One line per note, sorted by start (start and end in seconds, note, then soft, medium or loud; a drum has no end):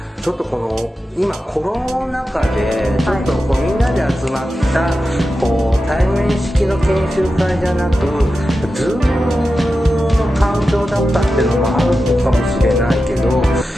0.23 closed hi-hat soft
0.77 closed hi-hat soft
1.33 closed hi-hat soft
1.88 closed hi-hat soft
2.40 2.65 C2 medium
2.40 2.97 C3 medium
2.40 2.98 G3 medium
2.40 2.98 B3 medium
2.40 4.57 D4 medium
2.40 4.58 E4 medium
2.40 4.59 G4 medium
2.40 2.69 C5 medium
2.40 kick medium
2.40 closed hi-hat medium
2.44 2.70 E4 medium
2.44 2.99 E4 medium
2.44 4.60 B4 medium
2.57 closed hi-hat soft
2.71 closed hi-hat medium
2.83 2.95 C2 medium
2.83 2.97 D4 soft
2.83 2.97 B4 medium
2.83 closed hi-hat soft
2.98 3.20 D2 medium
2.98 3.53 C3 soft
2.98 3.52 G3 soft
2.98 3.53 B3 medium
2.98 3.54 E4 soft
2.98 snare medium
3.12 closed hi-hat soft
3.25 3.69 C2 medium
3.25 3.64 D4 soft
3.25 3.64 B4 medium
3.25 snare soft
3.25 closed hi-hat medium
3.40 closed hi-hat soft
3.53 4.61 G3 medium
3.53 4.62 B3 medium
3.53 4.62 E4 medium
3.53 kick medium
3.53 closed hi-hat medium
3.68 closed hi-hat soft
3.79 4.24 B1 medium
3.79 3.93 F4 soft
3.79 3.93 D5 medium
3.79 kick medium
3.79 closed hi-hat medium
3.96 closed hi-hat soft
4.09 snare medium
4.22 closed hi-hat soft
4.34 4.48 E4 soft
4.34 4.48 C5 medium
4.34 closed hi-hat medium
4.50 closed hi-hat soft
4.60 5.41 C2 medium
4.60 4.90 C3 medium
4.60 4.90 G3 medium
4.60 4.90 B3 medium
4.60 6.78 D4 medium
4.60 6.78 E4 medium
4.60 4.88 E4 medium
4.60 4.89 E4 medium
4.60 6.79 G4 medium
4.60 4.89 C5 medium
4.60 kick medium
4.60 closed hi-hat medium
4.65 4.70 A#4 medium
4.72 6.83 B4 medium
4.89 5.17 G3 soft
4.89 5.18 B3 soft
4.89 5.17 E4 soft
4.89 closed hi-hat medium
5.03 5.17 D4 soft
5.03 5.17 B4 medium
5.03 closed hi-hat soft
5.18 5.73 C3 soft
5.18 5.72 G3 soft
5.18 5.72 B3 medium
5.18 5.74 E4 medium
5.18 snare medium
5.32 closed hi-hat soft
5.44 5.89 C2 medium
5.44 5.84 D4 soft
5.44 5.84 B4 medium
5.44 closed hi-hat medium
5.59 closed hi-hat soft
5.72 6.82 G3 medium
5.72 6.83 B3 medium
5.72 6.84 E4 medium
5.72 kick medium
5.72 closed hi-hat medium
5.87 closed hi-hat soft
6.00 6.44 B1 medium
6.00 6.14 F4 medium
6.00 6.14 D5 medium
6.00 kick medium
6.00 closed hi-hat soft
6.16 closed hi-hat medium
6.29 snare medium
6.55 6.77 C2 medium
6.55 6.69 E4 soft
6.55 6.68 C5 medium
6.55 kick medium
6.55 closed hi-hat medium
6.71 closed hi-hat soft
6.81 7.05 D#2 medium
6.81 7.93 D#3 medium
6.81 7.93 G3 medium
6.81 7.94 A#3 medium
6.81 8.98 D4 medium
6.81 7.09 D#4 medium
6.81 8.99 F4 medium
6.81 9.00 G4 medium
6.81 7.09 C5 medium
6.81 kick medium
6.81 closed hi-hat medium
6.85 7.94 D4 medium
6.85 9.01 A#4 medium
7.11 closed hi-hat medium
7.22 7.34 D#2 medium
7.22 7.38 D4 medium
7.22 7.38 A#4 medium
7.22 closed hi-hat soft
7.36 7.59 F2 medium
7.36 snare medium
7.63 8.08 D#2 medium
7.63 8.05 D4 medium
7.63 8.05 A#4 medium
7.63 snare soft
7.63 closed hi-hat medium
7.78 closed hi-hat soft
7.93 9.03 G3 medium
7.93 9.03 A#3 medium
7.93 9.04 D4 medium
7.93 kick medium
7.93 closed hi-hat medium
8.06 closed hi-hat soft
8.20 8.64 D2 medium
8.20 8.34 F4 soft
8.20 8.34 D5 medium
8.20 kick medium
8.20 closed hi-hat soft
8.35 closed hi-hat medium
8.49 snare medium
8.62 closed hi-hat soft
8.74 8.88 D#4 medium
8.74 8.88 C5 medium
8.74 closed hi-hat medium
8.90 closed hi-hat soft
9.00 9.81 D#2 medium
9.00 9.56 D#3 medium
9.00 9.59 G3 medium
9.00 11.18 D4 medium
9.00 9.30 D#4 medium
9.00 11.19 F4 medium
9.00 11.20 G4 medium
9.00 9.29 C5 medium
9.00 kick medium
9.00 closed hi-hat medium
9.05 9.58 A#3 medium
9.05 9.59 D4 medium
9.05 11.21 A#4 medium
9.31 closed hi-hat medium
9.42 9.57 D4 soft
9.42 9.57 A#4 medium
9.42 closed hi-hat soft
9.58 10.11 D#3 medium
9.58 10.13 G3 soft
9.58 10.13 A#3 medium
9.58 10.14 D4 medium
9.58 snare medium
9.72 closed hi-hat soft
9.84 10.07 D#2 medium
9.84 10.24 D4 soft
9.84 10.24 A#4 medium
9.84 kick medium
9.84 closed hi-hat medium
9.98 closed hi-hat soft
10.12 10.24 D2 medium
10.12 11.22 D#3 medium
10.12 11.23 G3 medium
10.12 11.24 A#3 medium
10.12 11.25 D4 medium
10.12 kick medium
10.12 closed hi-hat medium
10.26 10.38 C2 medium
10.41 10.54 F4 medium
10.41 10.54 D5 medium
10.41 kick medium
10.41 closed hi-hat medium
10.54 10.65 A#1 medium
10.54 closed hi-hat soft
10.66 10.78 C2 medium
10.66 snare medium
10.82 closed hi-hat soft
10.94 11.17 A#1 medium
10.94 11.09 D#4 soft
10.94 11.23 G4 medium
10.94 11.09 C5 medium
10.94 closed hi-hat medium
11.09 closed hi-hat soft
11.21 11.67 C2 medium
11.21 12.32 C3 medium
11.21 12.34 G3 medium
11.21 12.12 B3 medium
11.21 12.34 B3 medium
11.21 12.12 D4 medium
11.21 12.13 E4 medium
11.21 12.13 G4 medium
11.21 11.54 A4 medium
11.21 kick medium
11.21 closed hi-hat medium
11.26 12.34 E4 medium
11.51 11.80 B4 medium
11.51 closed hi-hat medium
11.64 closed hi-hat soft
11.77 12.00 A1 medium
11.77 12.09 C5 loud
11.77 snare medium
12.06 12.50 B1 medium
12.06 12.33 B4 loud
12.06 snare soft
12.06 closed hi-hat medium
12.20 closed hi-hat soft
12.32 13.16 C3 medium
12.32 13.18 G3 medium
12.32 13.22 C4 medium
12.32 13.23 D4 medium
12.32 13.23 E4 medium
12.32 13.15 E4 medium
12.32 13.23 G4 medium
12.32 12.46 D5 loud
12.32 kick medium
12.32 closed hi-hat medium
12.47 closed hi-hat soft
12.60 13.05 C2 medium
12.60 12.72 C5 loud
12.60 kick medium
12.60 closed hi-hat medium
12.70 12.79 B4 medium
12.76 13.45 C5 loud
12.76 closed hi-hat medium
12.90 snare medium
13.03 closed hi-hat soft
13.15 13.38 B1 medium
13.15 13.43 G3 soft
13.15 13.44 B3 soft
13.15 13.44 E4 medium
13.15 closed hi-hat medium
13.30 closed hi-hat soft
13.42 13.62 C2 medium
13.42 13.62 C3 medium
13.42 13.62 G3 medium
13.42 13.62 B3 medium
13.42 13.62 D4 medium
13.42 13.62 E4 medium
13.42 13.62 G4 medium
13.42 13.62 B4 loud
13.42 kick loud
13.42 closed hi-hat medium
13.47 13.62 E4 medium